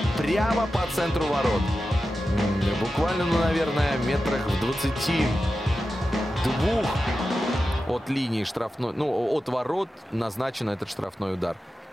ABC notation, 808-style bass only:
X:1
M:4/4
L:1/16
Q:1/4=128
K:Bbdor
V:1 name="808-style bass" clef=bass
B,,,2 z B,,,2 z F,,,2 z B,,, z B,,, B,,,2 z2 | B,,,2 z B,,,2 z F,,,2 z B,,, z B,,, B,,,2 z2 | B,,,2 z B,,,2 z F,,,2 z B,,, z B,,, B,,,2 z2 | B,,,2 z B,,,2 z F,,,2 z A,,,2 z B,,, z3 |
C,,2 z12 z2 |]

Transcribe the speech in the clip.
Прямо по центру ворот. Буквально, ну, наверное, метрах в 22 от линии штрафной, ну, от ворот назначен этот штрафной удар.